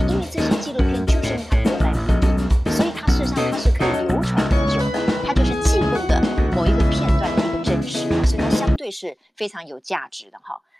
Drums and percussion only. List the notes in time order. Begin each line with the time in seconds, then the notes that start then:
0.09 snare, shaker
0.22 closed hi-hat, shaker
0.37 snare, closed hi-hat, shaker
0.51 snare, shaker
0.66 closed hi-hat, shaker
0.79 kick, open hi-hat
0.95 closed hi-hat, shaker
1.08 kick, closed hi-hat, shaker
1.23 snare, closed hi-hat, shaker
1.38 closed hi-hat
1.51 kick, closed hi-hat, shaker
1.65 snare, shaker
1.79 kick, closed hi-hat, shaker
1.93 open hi-hat, shaker
2.09 kick, closed hi-hat, shaker
2.22 kick, closed hi-hat, shaker
2.37 snare, shaker
2.50 kick, closed hi-hat, shaker
2.65 snare, closed hi-hat, shaker
2.79 snare, shaker
2.95 shaker
3.07 kick, closed hi-hat
3.23 closed hi-hat, shaker
3.36 closed hi-hat, shaker
3.52 snare, shaker
3.65 kick, closed hi-hat
3.80 snare, closed hi-hat, shaker
3.94 shaker
4.09 shaker
4.22 shaker
4.38 snare, shaker
4.51 kick, closed hi-hat
4.66 snare
4.79 closed hi-hat
4.94 snare, closed hi-hat
5.08 snare
5.23 closed hi-hat
5.36 kick, open hi-hat
5.52 closed hi-hat
5.65 kick, closed hi-hat
5.80 snare
5.95 closed hi-hat
6.09 kick, closed hi-hat
6.23 snare
6.37 kick, closed hi-hat
6.51 open hi-hat
6.66 kick, closed hi-hat
6.80 kick, closed hi-hat
6.95 snare, closed hi-hat
7.08 kick, closed hi-hat
7.23 snare, closed hi-hat
7.38 snare
7.66 closed hi-hat
7.82 closed hi-hat
7.94 closed hi-hat
8.10 snare, closed hi-hat
8.24 kick, closed hi-hat
8.39 snare, closed hi-hat
8.53 snare
8.67 kick